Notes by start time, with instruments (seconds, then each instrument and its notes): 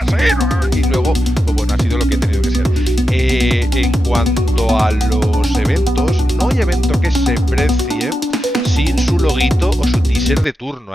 0.08 synth arpeggio sound B3, kick, closed hi-hat
0.19 sub bass B1, synth arpeggio sound D4, closed hi-hat
0.29 sub bass B1, synth arpeggio sound C#4, open hi-hat
0.40 sub bass B1, synth arpeggio sound B3, closed hi-hat
0.51 synth arpeggio sound C#4, kick, closed hi-hat
0.62 sub bass B1, synth arpeggio sound G4, closed hi-hat
0.72 sub bass B1, synth arpeggio sound B3, kick, open hi-hat
0.83 sub bass B1, synth arpeggio sound B3, closed hi-hat
0.94 synth arpeggio sound F#4, kick, closed hi-hat
1.05 sub bass B1, synth arpeggio sound D4, closed hi-hat
1.15 sub bass B1, synth arpeggio sound B3, open hi-hat
1.26 sub bass B1, synth arpeggio sound B3, closed hi-hat
1.36 synth arpeggio sound C#4, kick, closed hi-hat
1.48 sub bass B1, synth arpeggio sound D4, closed hi-hat
1.58 sub bass B1, synth arpeggio sound B4, open hi-hat
1.69 sub bass B1, synth arpeggio sound B3, closed hi-hat
1.79 synth arpeggio sound B3, kick, closed hi-hat
1.90 sub bass B1, synth arpeggio sound D4, closed hi-hat
2.01 sub bass B1, synth arpeggio sound C#4, open hi-hat
2.12 sub bass B1, synth arpeggio sound B3, closed hi-hat
2.22 synth arpeggio sound C#4, kick, closed hi-hat
2.33 sub bass B1, synth arpeggio sound G4, closed hi-hat
2.44 sub bass B1, synth arpeggio sound B3, open hi-hat
2.55 sub bass B1, synth arpeggio sound B3, closed hi-hat
2.65 synth arpeggio sound F#4, kick, closed hi-hat
2.76 sub bass B1, synth arpeggio sound D4, closed hi-hat
2.86 sub bass B1, synth arpeggio sound F#4, open hi-hat
2.98 sub bass B1, synth arpeggio sound B3, closed hi-hat
3.08 synth arpeggio sound C#4, kick, closed hi-hat
3.19 sub bass B1, synth arpeggio sound G4, closed hi-hat
3.29 sub bass B1, synth arpeggio sound B3, open hi-hat
3.40 sub bass B1, synth arpeggio sound B3, closed hi-hat
3.51 synth arpeggio sound B3, kick, closed hi-hat
3.62 sub bass B1, synth arpeggio sound D4, closed hi-hat
3.72 sub bass B1, synth arpeggio sound C#4, open hi-hat
3.83 sub bass B1, synth arpeggio sound B3, closed hi-hat
3.94 synth arpeggio sound C#4, kick, closed hi-hat
4.05 sub bass B1, synth arpeggio sound G4, closed hi-hat
4.15 sub bass B1, synth arpeggio sound B3, kick, open hi-hat
4.26 sub bass B1, synth arpeggio sound B3, closed hi-hat
4.36 synth arpeggio sound F#4, kick, closed hi-hat
4.48 sub bass B1, synth arpeggio sound D4, closed hi-hat
4.58 sub bass B1, synth arpeggio sound F#4, open hi-hat
4.69 sub bass B1, synth arpeggio sound B3, closed hi-hat
4.79 synth arpeggio sound C#4, kick, closed hi-hat
4.90 sub bass B1, synth arpeggio sound G4, closed hi-hat
5.01 sub bass B1, synth arpeggio sound B3, open hi-hat
5.12 sub bass B1, synth arpeggio sound B3, closed hi-hat
5.22 synth arpeggio sound B3, kick, closed hi-hat
5.33 sub bass B1, synth arpeggio sound D4, closed hi-hat
5.44 sub bass B1, synth arpeggio sound C#4, open hi-hat
5.55 sub bass B1, synth arpeggio sound B3, closed hi-hat
5.65 synth arpeggio sound C#4, kick, closed hi-hat
5.76 sub bass B1, synth arpeggio sound G4, closed hi-hat
5.86 sub bass B1, synth arpeggio sound B3, open hi-hat
5.97 sub bass B1, synth arpeggio sound B3, closed hi-hat
6.08 synth arpeggio sound F#4, kick, closed hi-hat
6.19 sub bass B1, synth arpeggio sound D4, closed hi-hat
6.29 sub bass B1, synth arpeggio sound F#4, open hi-hat
6.40 sub bass B1, synth arpeggio sound B3, closed hi-hat
6.51 synth arpeggio sound C#4, kick, closed hi-hat
6.62 sub bass B1, synth arpeggio sound G4, closed hi-hat
6.72 sub bass B1, synth arpeggio sound B3, open hi-hat
6.83 sub bass B1, synth arpeggio sound B3, closed hi-hat
6.94 synth arpeggio sound B3, kick, closed hi-hat
7.05 sub bass B1, synth arpeggio sound D4, closed hi-hat
7.15 sub bass B1, synth arpeggio sound C#4, open hi-hat
7.26 sub bass B1, synth arpeggio sound B3, closed hi-hat
7.37 synth arpeggio sound C#4, kick, closed hi-hat
7.48 sub bass B1, synth arpeggio sound G4, closed hi-hat
7.58 sub bass B1, synth arpeggio sound B3, kick, open hi-hat
7.69 sub bass B1, synth arpeggio sound B3, closed hi-hat
7.79 synth arpeggio sound F#4, closed hi-hat
7.90 synth arpeggio sound D4, closed hi-hat
8.01 synth arpeggio sound B3, open hi-hat
8.12 synth arpeggio sound D4, closed hi-hat
8.22 synth arpeggio sound D4, closed hi-hat
8.33 synth arpeggio sound C#4, snare, closed hi-hat
8.44 synth arpeggio sound B4, open hi-hat
8.55 synth arpeggio sound B3, snare, closed hi-hat
8.65 synth arpeggio sound B3, kick, closed hi-hat
8.76 sub bass B1, synth arpeggio sound D4, closed hi-hat
8.87 sub bass B1, synth arpeggio sound C#4, open hi-hat
8.98 sub bass B1, synth arpeggio sound B3, closed hi-hat
9.08 synth arpeggio sound C#4, kick, closed hi-hat
9.19 sub bass B1, synth arpeggio sound G4, closed hi-hat
9.29 sub bass B1, synth arpeggio sound B3, open hi-hat
9.40 sub bass B1, synth arpeggio sound B3, closed hi-hat
9.51 synth arpeggio sound F#4, kick, closed hi-hat
9.62 sub bass B1, synth arpeggio sound D4, closed hi-hat
9.72 sub bass B1, synth arpeggio sound F#4, open hi-hat
9.83 sub bass B1, synth arpeggio sound B3, closed hi-hat
9.94 synth arpeggio sound C#4, kick, closed hi-hat
10.05 sub bass B1, synth arpeggio sound G4, closed hi-hat
10.15 sub bass B1, synth arpeggio sound B3, open hi-hat
10.26 sub bass B1, synth arpeggio sound B3, closed hi-hat
10.37 synth arpeggio sound B3, kick, closed hi-hat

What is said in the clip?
a ser. Y luego, pues bueno, ha sido lo que ha tenido que ser. Eh, en cuanto a los eventos, no hay evento que se precie sin su loguito o su teaser de turno.